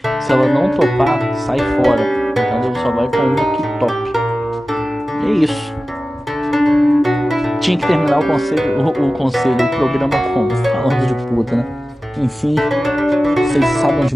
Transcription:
<<
  \new Staff \with { instrumentName = "Lute" } { \time 6/8 \key a \mixolydian \tempo 4. = 77 << { a8 d'4 fis'8 e'4 | d'8 cis'4 b4. | bes8 ees'4 g'8 bes'4 | a'2~ a'8 r8 |
a8 d'4 fis'8 e'4 | d'8 cis'4 b4. | b8 e'4 fis'4 cis'8 | b4. r4. |
\key d \major a16 cis'16 d'4 fis'8 e'4 | } \\ { r4. d'4. | b4. r4. | r2. | d'4. cis'4. |
r4. d'4. | b4. r4. | r4. ais4. | r2. |
r2. | } >> }
  \new Staff \with { instrumentName = "Lute" } { \clef bass \time 6/8 \key a \mixolydian d8. cis8. b,8. a,8. | g,8. g8. gis,8. e,8. | g,4 a,4 bes,4 | a,8. d8. a,8. e,8. |
d8. cis8. b,8. a,8. | g,8. g8. gis,8. fis,8. | e,8. e8. fis,8. ais,8. | b,4 cis4 a,4 |
\key d \major d16 e16 fis16 g16 fis16 e16 d16 cis16 b,16 d16 e16 fis16 | }
>>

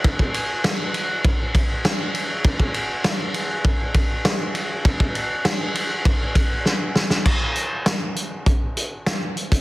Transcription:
\new DrumStaff \with { instrumentName = "Drums" } \drummode { \time 4/4 \tempo 4 = 100 <bd cymr>16 bd16 cymr8 <cymr sn>8 cymr8 <bd cymr>8 <bd cymr>8 <cymr sn>8 cymr8 | <bd cymr>16 bd16 cymr8 <cymr sn>8 cymr8 <bd cymr>8 <bd cymr>8 <cymr sn>8 cymr8 | <bd cymr>16 bd16 cymr8 <cymr sn>8 cymr8 <bd cymr>8 <bd cymr>8 sn8 sn16 sn16 | <cymc bd>8 hh8 <hh sn>8 hh8 <hh bd>8 hh8 <hh sn>8 hh16 <hh bd>16 | }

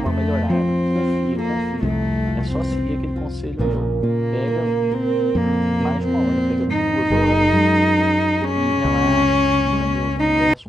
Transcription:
<<
  \new Staff \with { instrumentName = "Nylon-string guitar" } { \time 4/4 \key bes \minor \tempo 4 = 68 << { a'8 c'8 f'8 a'4 f'8 c'8 f'8 | <des f' bes'>8 f'8 bes'8 bes'4 bes'4. | aes'8 aes8 des'8 aes'4 des'8 aes8 des'8 | } \\ { f,2 f,2 | bes,2 bes,4 bes,8 aes,8 | ges,2 des2 | } >> }
  \new Staff \with { instrumentName = "Cello" } { \time 4/4 \key bes \minor a8 c'4 bes8 a8. c'8. r8 | r8 bes4 c'8 bes8. c'8. ees'8~ | ees'4. des'2 ees'8 | }
  \new Staff \with { instrumentName = "Fretless electric bass" } { \clef bass \time 4/4 \key bes \minor f,8 f4. c,2 | bes,,8 bes,4. f,2 | ges,,8 ges,4. des,2 | }
>>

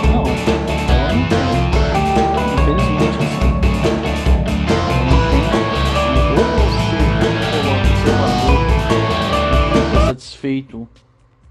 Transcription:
<<
  \new Staff \with { instrumentName = "Clean electric guitar" } { \time 4/4 \key d \major \tempo 4 = 142 a'4 r2. | a'8 g'4 b'8 cis''2~ | cis''2. r4 | b'8 a'8 cis''4 d''4 b'8 a'8~ |
a'2.~ a'8 r8 | b'8 a'8 cis''4 d''4 d''8 e''8 | }
  \new Staff \with { instrumentName = "Overdriven electric guitar" } { \time 4/4 \key d \major <fis a>8 <fis a>8 <fis a>8 <fis a>8 <e b e'>8 <e b>8 <f c' f'>8 <f c'>8 | <fis a d'>8 <fis a>8 <fis a>8 <fis a>8 <fis a>8 <fis a>8 <fis a>8 <fis a>8 | <fis a>8 <fis a>8 <fis a>8 <fis a>8 <fis a>8 <fis a>8 <f c' f'>8 <f c'>8 | e8 a8 cis'8 g'8 e8 e8 a8 e8 |
e8 a8 cis'8 g'8 g8 g8 b8 fis'8 | e8 a8 cis'8 g'8 e8 e8 a8 e8 | }
  \new Staff \with { instrumentName = "Overdriven electric guitar" } { \time 4/4 \key d \major <a d' fis' a'>8 <a d' fis' a'>8 r8 <a d' fis' a'>8 r8 <e b e' b'>8 r8 <f c' f' c''>8 | r8 <d a d' fis'>8 r8 <d a d' fis'>8 r8 <d a d' fis'>8 r8 <d a d' fis'>8 | r8 <d a d' fis'>8 r8 <d a d' fis'>8 r8 <d a d' fis'>8 r8 <f c' f' c''>8 | <a, e g>8 <a, e>8 <a, e>8 <a, e g>8 <d a d'>8 <d a d'>8 <d a>8 <a, e g>8 |
<a, e g>8 <a, e>8 <a, e>8 <a, e g>8 <g b e'>8 <g b e'>8 <g b>8 <g b>8 | <a, e g>8 <a, e>8 <a, e>8 <a, e g>8 <d a d'>8 <d a d'>8 <d a>8 <a, e g>8 | }
  \new Staff \with { instrumentName = "Picked electric bass" } { \clef bass \time 4/4 \key d \major d,4 d,8 d,8 e,,8 fis,,8 f,,8 c,8 | d,8 d,8 d,4 d,8 b,,8 d,8 d8 | d,4 d,8 d,8 d,8 d,8 f,,8 c,8 | a,,8 a,,8 a,,8 cis,8 d,4 d,8 a,,8 |
a,,8 a,,8 a,,8 a,,8 g,,8 g,,8 g,,8 gis,,8 | a,,8 a,,8 a,,8 e,8 d,4 d,8 a,,8 | }
  \new DrumStaff \with { instrumentName = "Drums" } \drummode { \time 4/4 <hh bd>8 hh16 hh16 <hh sn>8 hh16 hh16 <hh bd>8 hh8 <hh sn>8 hh8 | <hh bd>8 hh16 hh16 <hh sn>8 hh16 hh16 <hh bd>8 hh8 <hh sn>8 hh16 hh16 | <hh bd>8 <hh bd>16 hh16 <hh sn>8 hh16 hh16 <hh bd>8 hh8 <hh sn>8 hh8 | <cymc bd>8 <hh bd>16 hh16 <hh sn>8 hh16 hh16 hh8 <hh bd>8 <hh sn>8 <hh bd sn>16 hh16 |
hh8 <hh bd>8 <hh sn>8 hh16 hh16 hh8 <hh bd>16 hh16 <hh sn>8 <hh sn>16 hh16 | <hh bd>8 <hh bd>16 hh16 <hh sn>8 hh16 hh16 hh8 <hh bd>8 <hh sn>8 <hh bd>16 hh16 | }
>>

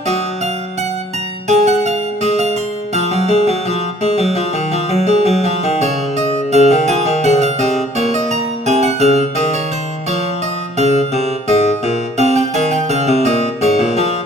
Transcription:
<<
  \new Staff \with { instrumentName = "Harpsichord" } { \time 4/4 \key des \major \tempo 4 = 84 ees''8 f''8 ges''8 bes''8 aes''16 ges''16 f''8 ees''16 f''16 c'''8 | f''2.~ f''8 r8 | des''8 ees''8 f''8 aes''8 ges''16 f''16 ees''8 des''16 ees''16 bes''8 | aes''16 ges''16 f''8 ees''16 des''16 c''8 des''8 ees''8 f''4 |
ees''4 f''16 g''16 aes''16 g''16 f''8 ees''8 des''4 | }
  \new Staff \with { instrumentName = "Harpsichord" } { \clef bass \time 4/4 \key des \major ges2 aes4 aes4 | f16 ges16 aes16 ges16 f8 aes16 ges16 f16 ees16 f16 ges16 aes16 ges16 f16 ees16 | des4 des16 ees16 f16 ees16 des8 c8 bes,4 | c8 des8 ees4 f4 des8 c8 |
aes,8 bes,8 c8 ees8 des16 c16 bes,8 aes,16 bes,16 f8 | }
>>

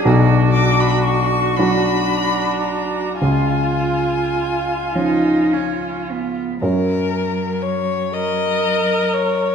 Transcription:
<<
  \new Staff \with { instrumentName = "Violin" } { \time 6/8 \key fis \major \tempo 4. = 39 r8 d'''16 b''16 cis'''8 b''4 ais''8 | gis''2~ gis''8 r8 | ais'4 cis''8 dis''4 cis''8 | }
  \new Staff \with { instrumentName = "Viola" } { \time 6/8 \key fis \major d'4. d'4. | eis'2. | r4. ais'4. | }
  \new Staff \with { instrumentName = "Cello" } { \time 6/8 \key fis \major fis'2. | eis'4. dis'8 cis'8 b8 | fis2. | }
  \new Staff \with { instrumentName = "Grand piano" } { \clef bass \time 6/8 \key fis \major <b,, b,>4. <fis d' fis'>4. | <cis, cis>4. <eis cis'>4. | <fis, fis cis' ais'>2. | }
>>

